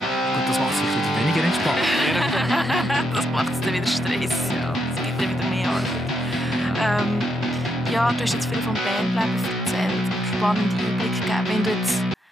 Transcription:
0.02 0.69 C3 medium
0.02 0.68 G3 loud
0.02 0.69 C4 loud
0.69 1.36 G2 medium
0.69 1.36 D3 loud
0.69 1.36 G3 loud
1.37 1.58 E2 medium
1.37 1.59 B2 loud
1.37 1.59 E3 loud
1.59 1.81 F#2 medium
1.59 1.82 C#3 loud
1.59 1.82 F#3 medium
1.81 2.03 E2 medium
1.81 2.03 B2 medium
1.81 2.04 E3 medium
2.06 2.25 E2 medium
2.06 2.25 B2 medium
2.28 2.48 E2 medium
2.28 2.48 B2 medium
2.49 2.70 E2 medium
2.49 2.69 B2 medium
2.72 2.92 E2 medium
2.72 2.92 B2 medium
2.94 3.14 E2 medium
2.94 3.15 B2 medium
3.16 3.36 E2 medium
3.16 3.37 B2 medium
3.39 3.59 E2 medium
3.39 3.59 B2 medium
3.62 3.82 E2 medium
3.62 3.82 B2 medium
3.85 4.05 E2 medium
3.85 4.05 B2 medium
4.07 4.26 E2 medium
4.07 4.26 B2 medium
4.30 4.49 E2 medium
4.30 4.49 B2 medium
4.50 4.71 E2 medium
4.50 4.71 B2 medium
4.75 4.94 E2 medium
4.75 4.94 B2 medium
4.97 5.16 E2 medium
4.97 5.16 B2 medium
5.19 5.39 E2 medium
5.19 5.39 B2 medium
5.42 5.61 E2 medium
5.42 5.61 B2 medium
5.64 5.84 E2 medium
5.64 5.84 B2 medium
5.85 6.05 E2 medium
5.85 6.05 B2 medium
6.09 6.28 E2 medium
6.09 6.28 B2 medium
6.32 6.51 E2 medium
6.32 6.51 B2 medium
6.52 6.72 E2 medium
6.52 6.73 B2 medium
6.75 6.95 E2 medium
6.75 6.95 B2 medium
6.99 7.18 E2 medium
6.99 7.18 B2 medium
7.21 7.40 E2 medium
7.21 7.41 B2 medium
7.43 7.63 E2 medium
7.43 7.63 B2 medium
7.65 7.85 E2 medium
7.65 7.85 B2 medium
7.86 8.07 E2 medium
7.86 8.07 B2 medium
8.10 8.30 E2 medium
8.10 8.30 B2 medium
8.31 8.51 E2 medium
8.31 8.51 B2 medium
8.54 8.74 E2 medium
8.54 8.74 B2 medium
8.75 8.96 B2 medium
8.75 8.97 F#3 medium
8.75 8.98 B3 medium
8.98 9.18 B2 medium
8.98 9.19 F#3 medium
9.21 9.41 B2 medium
9.21 9.41 F#3 medium
9.44 9.64 B2 medium
9.44 9.64 F#3 medium
9.66 9.86 B2 medium
9.66 9.87 F#3 medium
9.89 10.09 B2 medium
9.89 10.09 F#3 medium
10.11 10.31 B2 medium
10.11 10.31 F#3 medium
10.33 10.53 B2 medium
10.33 10.54 F#3 medium
10.56 10.76 B2 medium
10.56 10.76 F#3 medium
10.79 10.98 B2 medium
10.79 10.98 F#3 medium
11.00 11.20 B2 medium
11.00 11.20 F#3 medium
11.22 11.42 B2 medium
11.22 11.43 F#3 medium
11.45 11.65 B2 medium
11.45 11.65 F#3 medium
11.67 11.87 B2 medium
11.67 11.87 F#3 medium
11.88 12.09 B2 medium
11.88 12.09 F#3 medium

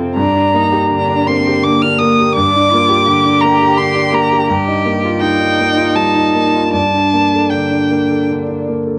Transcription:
0.00 0.14 F2 medium
0.00 0.20 C3 soft
0.00 0.17 C4 soft
0.00 0.20 C4 soft
0.00 0.20 F4 soft
0.00 0.20 A4 medium
0.16 2.30 G2 medium
0.16 0.57 D4 medium
0.16 1.29 A#5 medium
0.36 0.66 D4 soft
0.55 0.84 A#3 soft
0.55 0.93 D#4 medium
0.72 1.02 G4 soft
0.91 1.20 D3 soft
0.91 1.29 D4 medium
1.09 1.38 D4 soft
1.27 1.57 A#3 soft
1.27 1.66 C4 medium
1.27 1.65 C6 medium
1.47 1.75 G4 medium
1.64 1.93 D3 soft
1.64 2.35 A#3 medium
1.64 1.84 D6 medium
1.82 2.11 D4 medium
1.82 2.00 F6 medium
1.99 2.28 A#3 medium
1.99 2.34 D#6 medium
2.20 2.47 G4 soft
2.35 4.46 G2 medium
2.35 2.72 D4 medium
2.35 3.42 D6 loud
2.56 2.83 D4 soft
2.71 3.00 A#3 medium
2.71 3.08 F4 medium
2.89 3.17 G4 medium
3.06 3.35 D3 medium
3.06 4.48 G4 medium
3.25 3.53 D4 medium
3.41 3.71 A#3 medium
3.41 3.79 A#5 medium
3.61 3.89 G4 medium
3.78 4.06 D3 soft
3.78 4.16 C6 medium
3.95 4.24 D4 medium
4.12 4.41 A#3 medium
4.12 4.49 A#5 medium
4.31 4.49 G4 soft
4.49 6.69 G2 medium
4.49 5.22 G4 medium
4.68 4.96 D#4 soft
4.86 5.14 A#3 soft
5.05 5.33 F4 medium
5.21 5.51 G3 soft
5.21 6.72 D#4 medium
5.21 5.97 G5 medium
5.40 5.70 D#4 soft
5.60 5.89 A#3 soft
5.77 6.07 F4 soft
5.95 6.26 G3 soft
5.95 6.72 A5 medium
6.15 6.46 D#4 soft
6.35 6.66 A#3 soft
6.54 6.73 F4 soft
6.73 8.98 G2 soft
6.73 8.64 D4 soft
6.73 7.52 A5 medium
6.94 7.24 D4 soft
7.14 7.44 A#3 soft
7.34 7.64 A4 soft
7.50 7.83 D3 soft
7.50 8.29 G5 medium
7.71 8.02 D4 soft
7.91 8.22 A#3 soft
8.11 8.41 A4 soft
8.31 8.61 D3 soft
8.49 8.80 D4 soft
8.68 8.98 A#3 soft
8.87 8.98 A4 soft

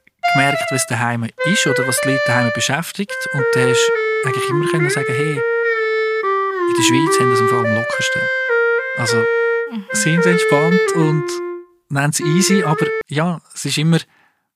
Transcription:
0.24 0.56 F5 loud
0.55 0.62 E5 medium
0.61 0.69 F5 medium
0.67 0.82 E5 medium
1.40 1.70 C5 medium
1.68 1.85 B4 medium
1.83 1.97 C5 medium
1.98 2.78 D5 medium
3.10 3.41 C5 medium
3.39 3.97 A#4 loud
3.95 4.26 A4 medium
4.24 4.53 G4 medium
4.51 4.81 F4 medium
4.80 5.35 A4 medium
5.36 5.64 A#4 medium
5.64 5.75 A#4 loud
5.75 6.21 A4 loud
6.23 6.52 G4 medium
6.51 6.80 F4 medium
6.79 7.09 E4 medium
7.07 7.64 G4 loud
7.64 7.85 D5 medium
7.85 7.95 D5 medium
7.93 8.51 C5 loud
8.50 8.81 A#4 medium
8.79 9.10 C5 medium
9.09 9.64 A#4 medium
9.90 10.20 C5 medium
10.18 10.33 A#4 loud
10.32 10.70 A4 loud
10.71 10.88 A4 loud
10.87 11.04 G4 medium
11.02 11.61 F4 medium
12.21 12.47 F4 medium
12.50 12.66 A4 medium
12.65 12.80 G#4 medium
12.78 13.01 A4 medium

